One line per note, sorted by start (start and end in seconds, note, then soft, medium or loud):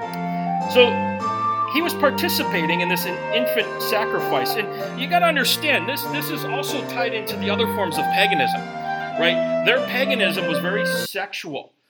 0.00 0.57 F2 medium
0.00 0.60 F2 medium
0.00 0.61 A4 medium
0.00 0.48 F5 loud
0.46 0.62 G5 medium
0.61 1.19 G2 medium
0.61 1.16 G2 medium
0.61 1.03 C4 soft
0.61 1.04 D#4 soft
0.61 1.21 C5 medium
0.61 1.04 C5 soft
0.61 1.20 A5 loud
1.20 1.75 A2 medium
1.20 1.78 A2 medium
1.20 1.63 C4 medium
1.20 1.63 D#4 soft
1.20 1.78 A4 medium
1.20 1.64 C5 medium
1.20 1.67 D6 loud
1.65 1.81 C6 medium
1.79 2.35 G2 medium
1.79 2.42 G2 medium
1.79 2.09 G4 medium
1.79 2.71 A#5 loud
2.11 3.00 A#4 medium
2.40 2.95 F2 medium
2.40 2.99 F2 medium
2.40 2.83 A#3 soft
2.40 2.83 D4 soft
2.40 2.83 G4 soft
2.69 3.01 A5 medium
2.98 3.57 D#2 medium
2.98 3.56 D#2 medium
2.98 3.56 C4 soft
2.98 3.56 G4 soft
2.98 3.60 C5 medium
2.98 3.29 A#5 medium
3.29 3.61 D#5 medium
3.58 4.20 D#2 medium
3.58 4.16 D#2 medium
3.58 4.16 A3 soft
3.58 4.16 C4 soft
3.58 4.16 F4 soft
3.58 4.82 G4 medium
3.58 4.21 C5 loud
4.19 4.76 D2 medium
4.19 4.80 D2 medium
4.19 4.76 A#3 soft
4.19 4.77 D4 soft
4.19 4.77 F4 soft
4.19 4.51 G5 medium
4.50 4.78 F5 medium
4.79 5.38 F2 medium
4.79 5.41 F2 medium
4.79 5.38 A3 soft
4.79 5.38 D#4 soft
4.79 5.42 F4 medium
4.79 5.38 F4 soft
4.79 4.86 D5 medium
5.10 5.42 C5 medium
5.41 6.00 A#2 soft
5.41 6.04 A#2 medium
5.41 5.97 F4 medium
5.41 6.67 A#4 medium
6.04 6.66 D3 medium
6.04 6.64 D3 soft
6.04 6.50 A#3 soft
6.04 6.51 D4 soft
6.04 6.33 F4 medium
6.04 6.51 F4 soft
6.35 6.66 G4 medium
6.67 7.29 C3 medium
6.67 7.27 C3 medium
6.67 7.13 A#3 soft
6.67 7.13 D4 soft
6.67 7.14 F4 soft
6.67 6.75 A4 medium
6.97 7.04 C5 medium
6.97 7.03 C5 medium
7.15 7.29 A4 medium
7.15 7.30 A4 medium
7.28 7.90 G2 medium
7.28 7.92 A#4 medium
7.28 7.96 A#4 medium
7.93 8.51 F2 medium
7.93 8.57 F2 medium
7.93 8.37 A#3 soft
7.93 8.38 D4 soft
7.93 8.38 G4 medium
7.93 8.55 G5 loud
7.93 8.57 G5 medium
8.54 9.12 D#2 medium
8.54 9.15 D#2 medium
8.54 9.12 C4 soft
8.54 9.12 G4 soft
8.54 8.84 F5 medium
8.54 8.85 F5 medium
8.85 8.91 G5 loud
8.85 9.02 G5 medium
9.00 9.16 F5 loud
9.00 9.14 F5 medium
9.14 9.75 E2 medium
9.14 9.72 E2 medium
9.14 9.75 E5 loud
9.14 9.74 E5 loud
9.76 10.32 C2 medium
9.76 10.37 C2 medium
9.76 10.19 A#3 medium
9.76 10.19 C4 soft
9.76 10.20 G4 medium
9.76 9.82 D5 loud
9.76 10.05 D5 medium
10.05 10.20 E5 loud
10.05 10.20 E5 medium
10.21 10.27 D5 loud
10.21 10.36 D5 medium
10.34 10.91 F2 medium
10.34 10.94 F2 medium
10.34 10.91 A3 medium
10.34 10.91 C4 medium
10.34 10.92 F4 medium
10.34 10.49 C5 medium
10.34 10.51 C5 loud
10.49 10.64 D5 medium
10.49 10.58 D5 medium
10.65 10.93 C5 medium
10.65 10.98 C5 loud
10.93 11.06 A#2 medium
10.93 11.06 A#4 medium
10.93 11.06 A#4 loud